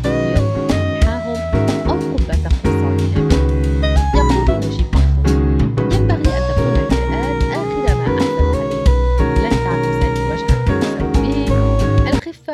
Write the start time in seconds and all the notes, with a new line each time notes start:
Already playing: B1
0.04 D#3 G#3 C#4 F#4 B4 D#5, hi-hat pedal, ride
0.36 G#2 C#5, ride
0.55 D#3 G#3 C#4 F#4 G#4, muted upright bass stroke
0.69 F#2 D#5, snare, hi-hat pedal, ride
1.01 E2 E5, kick, ride
1.35 snare, hi-hat pedal, ride
1.52 G#2 D#3 G#3 C#4 F#4 A#4, snare
1.67 muted upright bass stroke, snare, ride
1.85 E2 D#3 G#3 C#4 F#4 A#4
2.01 hi-hat pedal, ride
2.18 F#4 B4, kick, snare
2.32 D#2 F#4 A#4, ride
2.51 kick, snare
2.64 F#2 D#3 G#3 C#4 F#4 A#4, hi-hat pedal, ride
2.98 snare, ride
3.15 D#3 G#3 C#4 F#4 G#4
3.29 C#2 D#3 G#3 C#4 F#4 B4, kick, snare, hi-hat pedal, ride
3.49 ride
3.64 ride
3.83 D#5
3.96 G#5, kick, snare, hi-hat pedal, ride
4.13 B1 D#3 G#3 C#4 F#4 G#4 B5
4.29 A#5, snare, ride
4.46 G#1 D#3 G#3 C#4 F#4 B4 E5, kick
4.62 snare, hi-hat pedal, ride
4.79 kick
4.93 C#2 F#4 B4, snare
5.24 D#3 G#3 C#4 F#4 G#4, hi-hat pedal, high tom
5.59 A#2, mid tom
5.77 D#3 G#3 C#4 F#4 B4, muted upright bass stroke, mid tom
5.91 G#1, floor tom, hi-hat pedal
6.10 floor tom
6.24 B1 C#5, kick, crash
6.56 B2 D#3 G#3 C#4 F#4 A#4, hi-hat pedal, ride
6.75 muted upright bass stroke, kick
6.89 B1 F#4 A#4 B4, snare, ride
7.07 D#3 G#3 C#4 F#4 A#4
7.23 hi-hat pedal, ride
7.40 kick, ride
7.55 G#4, ride
7.74 muted upright bass stroke
7.87 B2, kick, snare, hi-hat pedal, ride
8.05 F#2 D#3 G#3 C#4 F#4 A#4 B4
8.19 snare, ride
8.39 D#2 D#3 G#3 C#4 F#4 A#4
8.53 B1 C#5, hi-hat pedal, ride
8.71 ride
8.86 B1 B4, kick, ride
9.18 B2 D#3 G#3 C#4 F#4 A#4 C#5, hi-hat pedal, ride
9.36 muted upright bass stroke, kick, ride
9.50 B1, snare, ride
9.69 D#3 G#3 C#4 F#4 C#5, snare
9.83 hi-hat pedal, ride
10.01 kick, ride
10.16 ride
10.35 muted upright bass stroke
10.48 B2 B4, kick, snare, hi-hat pedal, ride
10.66 F#2 D#3 G#3 C#4 F#4 C#5, ride
10.81 D#5, snare, ride
11.00 D#2 D#3 G#3 C#4 F#4 A#4 F#5
11.14 G#1 D#3 G#3 C#4 F#4 A#4 G#5, kick, hi-hat pedal, ride
11.32 ride
11.47 G#1 C#5, ride
11.79 G#2 D#3 G#3 C#4 F#4 C#5, hi-hat pedal, ride
11.98 muted upright bass stroke, kick
12.12 G#1 A#4, snare, ride